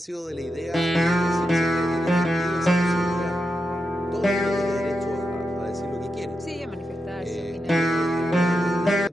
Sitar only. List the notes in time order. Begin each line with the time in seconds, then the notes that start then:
0.74 E3
0.95 E3
1.07 F3
1.49 E3
2.07 F3
2.25 E3
2.66 F3
4.24 G3
7.69 E3
8.32 F3
8.87 G3